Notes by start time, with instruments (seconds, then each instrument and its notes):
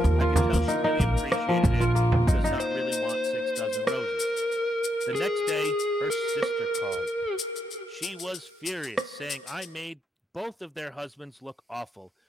Already playing: kora F3 A#3 D#4 F4, electric slide guitar A#4
0.04 upright bass D#2, shaker
0.21 kora F4
0.36 kora A#3, frame drum, shaker
0.53 upright bass D#2, shaker
0.68 kora D#4, shaker
0.84 kora D#4
1.00 upright bass A#1, kora A#3, kick, shaker
1.17 shaker
1.31 kora A#3, cross-stick, shaker
1.48 kora F3
1.63 upright bass A#1, kick, frame drum, shaker
1.80 kora F4, shaker
1.95 kora A#3, shaker
2.12 frame drum
2.27 upright bass F#2, kora D#4, kick, shaker
2.44 kora D#4, shaker
2.60 electric slide guitar C5, shaker
2.92 shaker
3.09 shaker
3.24 shaker
3.56 shaker
3.73 shaker
3.87 electric slide guitar A#4, cross-stick, shaker
4.20 shaker
4.37 shaker
4.52 shaker
4.84 shaker
5.01 shaker
5.15 electric slide guitar G#4, shaker
5.47 shaker
5.64 shaker
5.79 shaker
6.10 electric slide guitar A#4, shaker
6.28 shaker
6.43 cross-stick, shaker
6.75 shaker
6.92 shaker
7.07 shaker
7.39 shaker
7.56 shaker
7.71 shaker
8.03 shaker
8.19 shaker
8.34 shaker
8.66 shaker
8.83 shaker
8.98 cross-stick, shaker
9.30 shaker
9.47 shaker
9.62 shaker